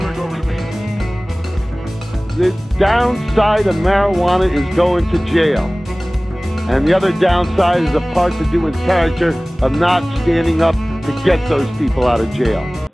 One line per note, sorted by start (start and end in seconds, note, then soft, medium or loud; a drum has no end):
0.00 0.27 E3 medium
0.00 0.38 E3 medium
0.00 cross-stick medium
0.14 0.41 B3 medium
0.14 0.41 E4 medium
0.14 0.41 F#4 medium
0.14 closed hi-hat medium
0.14 low conga soft
0.30 closed hi-hat soft
0.30 high conga medium
0.42 0.81 A1 medium
0.42 0.72 E3 medium
0.42 kick medium
0.42 closed hi-hat soft
0.58 0.67 A3 medium
0.58 0.67 C#4 medium
0.58 0.67 E4 medium
0.58 cross-stick medium
0.58 high conga soft
0.58 low conga medium
0.70 1.01 G#3 medium
0.70 0.90 A3 medium
0.70 0.90 C#4 medium
0.70 0.90 E4 medium
0.70 closed hi-hat medium
0.86 1.23 A2 medium
0.86 closed hi-hat medium
0.86 high conga medium
1.00 1.27 F#3 medium
1.00 1.26 A3 medium
1.00 1.26 C#4 medium
1.00 1.26 E4 medium
1.00 kick medium
1.00 cross-stick medium
1.00 closed hi-hat medium
1.27 1.53 E2 medium
1.27 1.35 E3 medium
1.27 closed hi-hat medium
1.27 low conga medium
1.36 1.43 E3 medium
1.44 1.50 E3 medium
1.44 1.60 A3 medium
1.44 1.60 C#4 medium
1.44 1.61 F#4 medium
1.44 cross-stick medium
1.44 closed hi-hat medium
1.50 1.58 E3 soft
1.57 1.65 E3 medium
1.57 kick loud
1.57 closed hi-hat medium
1.66 1.73 E3 soft
1.71 1.81 E3 medium
1.71 1.80 A3 medium
1.71 1.80 C#4 medium
1.71 1.80 E4 medium
1.71 high conga medium
1.84 2.25 A1 medium
1.84 2.03 A3 medium
1.84 2.03 C#4 medium
1.84 2.03 E4 medium
1.84 closed hi-hat medium
2.01 cross-stick medium
2.01 closed hi-hat medium
2.13 2.32 A3 medium
2.13 2.31 C#4 medium
2.13 2.32 E4 medium
2.13 kick medium
2.13 closed hi-hat medium
2.30 2.66 A2 medium
2.30 cross-stick medium
2.42 2.69 A3 medium
2.42 2.69 C#4 medium
2.42 2.69 E4 medium
2.42 closed hi-hat medium
2.42 low conga medium
2.58 closed hi-hat medium
2.58 high conga medium
2.71 3.09 D2 medium
2.71 2.99 F#3 medium
2.71 kick loud
2.71 closed hi-hat medium
2.86 2.94 A3 medium
2.86 2.94 D4 medium
2.86 2.95 F#4 medium
2.86 cross-stick medium
2.86 high conga medium
2.86 low conga soft
3.00 3.19 A3 medium
3.00 3.60 A3 medium
3.00 3.18 D4 medium
3.00 3.18 F#4 medium
3.00 closed hi-hat medium
3.15 3.53 D3 medium
3.15 closed hi-hat medium
3.15 high conga medium
3.28 3.55 A3 medium
3.28 3.55 D4 medium
3.28 3.55 E4 medium
3.28 kick medium
3.28 cross-stick medium
3.28 closed hi-hat medium
3.57 3.82 A1 medium
3.57 4.17 G#3 medium
3.57 closed hi-hat medium
3.57 low conga medium
3.71 3.89 A3 medium
3.71 3.89 D4 medium
3.71 3.89 F#4 medium
3.71 cross-stick medium
3.71 closed hi-hat medium
3.84 kick loud
3.84 closed hi-hat medium
4.01 4.09 A3 medium
4.01 4.09 D4 medium
4.01 4.09 F#4 medium
4.01 high conga medium
4.13 4.53 D2 medium
4.13 4.32 A3 medium
4.13 4.44 A3 medium
4.13 4.32 D4 medium
4.13 4.32 F#4 medium
4.13 closed hi-hat medium
4.28 cross-stick medium
4.28 closed hi-hat medium
4.41 4.73 F#3 medium
4.41 4.61 A3 medium
4.41 4.61 D4 medium
4.41 4.61 F#4 medium
4.41 kick medium
4.41 closed hi-hat medium
4.56 4.95 D2 medium
4.56 cross-stick medium
4.71 5.00 A3 medium
4.71 4.98 A3 medium
4.71 4.98 D4 medium
4.71 4.98 F#4 medium
4.71 closed hi-hat medium
4.86 closed hi-hat soft
4.86 high conga medium
4.99 5.38 E2 medium
4.99 5.46 A3 medium
4.99 kick medium
4.99 closed hi-hat soft
5.14 5.24 B3 medium
5.14 5.23 E4 medium
5.14 5.24 F#4 medium
5.14 cross-stick medium
5.14 high conga medium
5.14 low conga medium
5.28 5.47 B3 medium
5.28 5.47 E4 medium
5.28 5.47 F#4 medium
5.28 closed hi-hat medium
5.43 5.82 E3 medium
5.43 5.86 G#3 medium
5.43 closed hi-hat soft
5.43 high conga medium
5.56 5.84 B3 medium
5.56 5.84 E4 medium
5.56 5.84 F#4 medium
5.56 kick medium
5.56 cross-stick medium
5.56 closed hi-hat medium
5.85 6.12 B1 medium
5.85 5.94 F#3 medium
5.85 closed hi-hat medium
5.85 low conga medium
5.95 6.02 F#3 medium
6.00 6.10 F#3 medium
6.00 6.18 B3 medium
6.00 6.18 E4 medium
6.00 6.18 F#4 medium
6.00 cross-stick medium
6.00 closed hi-hat medium
6.11 6.17 F#3 medium
6.11 kick loud
6.11 closed hi-hat medium
6.19 6.25 F#3 medium
6.25 6.32 F#3 medium
6.30 6.45 F#3 medium
6.30 6.39 B3 medium
6.30 6.39 E4 medium
6.30 6.38 F#4 medium
6.30 high conga medium
6.43 6.82 E2 medium
6.43 6.73 A3 medium
6.43 6.62 B3 medium
6.43 6.61 E4 medium
6.43 6.62 F#4 medium
6.43 closed hi-hat medium
6.58 cross-stick medium
6.58 closed hi-hat medium
6.71 7.01 G#3 medium
6.71 6.90 B3 medium
6.71 6.90 E4 medium
6.71 6.90 F#4 medium
6.71 kick medium
6.71 closed hi-hat medium
6.87 7.25 E3 medium
6.87 cross-stick medium
7.00 7.28 A3 medium
7.00 7.27 B3 medium
7.00 7.27 E4 medium
7.00 7.27 F#4 medium
7.00 closed hi-hat medium
7.00 low conga medium
7.15 closed hi-hat medium
7.15 high conga medium
7.29 7.68 E2 medium
7.29 7.70 A3 medium
7.29 kick medium
7.29 closed hi-hat soft
7.44 7.53 B3 medium
7.44 7.53 E4 medium
7.44 7.53 F#4 medium
7.44 cross-stick medium
7.44 low conga medium
7.57 7.76 B3 medium
7.57 7.76 E4 medium
7.57 7.76 A4 medium
7.57 closed hi-hat medium
7.73 8.11 E3 medium
7.73 8.17 B3 medium
7.73 closed hi-hat medium
7.73 high conga medium
7.87 8.13 B3 medium
7.87 8.13 E4 medium
7.87 8.13 A4 medium
7.87 kick medium
7.87 cross-stick medium
7.87 closed hi-hat medium
8.15 8.41 B1 medium
8.15 8.73 A3 medium
8.15 closed hi-hat medium
8.15 low conga medium
8.30 8.47 B3 medium
8.30 8.47 E4 medium
8.30 8.47 A4 medium
8.30 cross-stick medium
8.30 closed hi-hat medium
8.44 kick loud
8.44 closed hi-hat medium
8.60 8.68 B3 medium
8.60 8.68 E4 medium
8.60 8.68 F#4 medium
8.60 high conga medium
8.73 9.12 E2 medium
8.73 8.91 B3 medium
8.73 9.27 B3 medium
8.73 8.91 E4 medium
8.73 8.91 F#4 medium
8.73 closed hi-hat medium
8.89 cross-stick medium
8.89 closed hi-hat medium
9.02 9.20 B3 medium
9.02 9.21 E4 medium
9.02 9.20 F#4 medium
9.02 kick medium
9.02 closed hi-hat medium
9.17 9.54 E3 medium
9.17 cross-stick medium
9.29 9.57 B3 medium
9.29 9.57 E4 medium
9.29 9.57 F#4 medium
9.29 closed hi-hat medium
9.29 low conga medium
9.46 closed hi-hat medium
9.46 high conga medium
9.59 9.98 A1 medium
9.59 9.93 A3 medium
9.59 kick medium
9.59 closed hi-hat soft
9.74 9.83 A3 medium
9.74 9.83 C#4 medium
9.74 9.83 E4 medium
9.74 cross-stick medium
9.74 high conga medium
9.74 low conga medium
9.88 10.06 A3 medium
9.88 10.06 C#4 medium
9.88 10.20 C#4 loud
9.88 10.06 E4 medium
9.88 closed hi-hat medium
10.02 10.40 A2 medium
10.02 closed hi-hat soft
10.02 high conga medium
10.16 10.44 A3 medium
10.16 10.49 B3 medium
10.16 10.43 C#4 medium
10.16 10.43 E4 medium
10.16 kick medium
10.16 cross-stick medium
10.16 closed hi-hat medium
10.44 10.70 E2 loud
10.44 10.75 A3 medium
10.44 closed hi-hat medium
10.44 low conga medium
10.59 10.77 A3 medium
10.59 10.77 C#4 medium
10.59 10.77 E4 medium
10.59 cross-stick medium
10.59 closed hi-hat medium
10.73 11.02 A3 medium
10.73 kick loud
10.73 closed hi-hat medium
10.88 10.97 A3 medium
10.88 10.98 C#4 medium
10.88 10.98 F#4 medium
10.88 high conga medium
11.02 11.41 A1 medium
11.02 11.21 A3 medium
11.02 11.21 C#4 medium
11.02 11.34 C#4 medium
11.02 11.21 E4 medium
11.02 closed hi-hat medium
11.17 cross-stick medium
11.17 closed hi-hat medium
11.31 11.49 A3 medium
11.31 11.63 B3 loud
11.31 11.49 C#4 medium
11.31 11.49 E4 medium
11.31 kick medium
11.31 closed hi-hat soft
11.46 11.84 A2 medium
11.46 cross-stick medium
11.58 11.86 A3 medium
11.58 11.91 A3 medium
11.58 11.86 C#4 medium
11.58 11.86 E4 medium
11.58 closed hi-hat medium
11.58 low conga medium
11.74 closed hi-hat soft
11.74 high conga medium
11.87 12.26 D2 medium
11.87 12.21 E3 medium
11.87 kick medium
11.87 closed hi-hat soft
12.02 12.12 A3 medium
12.02 12.12 D4 medium
12.02 12.12 F#4 medium
12.02 cross-stick medium
12.02 high conga medium
12.16 12.46 G#3 medium
12.16 12.35 A3 medium
12.16 12.35 D4 medium
12.16 12.35 F#4 medium
12.16 closed hi-hat medium
12.31 12.70 D3 medium
12.31 closed hi-hat medium
12.31 high conga medium
12.45 12.77 F#3 medium
12.45 12.71 A3 medium
12.45 12.72 D4 medium
12.45 12.72 G#4 medium
12.45 kick medium
12.45 cross-stick medium
12.45 closed hi-hat medium
12.61 high conga medium
12.74 12.87 C2 medium
12.74 12.87 D#3 medium
12.74 closed hi-hat medium
12.74 low conga medium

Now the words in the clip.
rig over to me. the downside of marijuana is going to jail. And the other downside is a part to do with character of not standing up to get those people out of jail.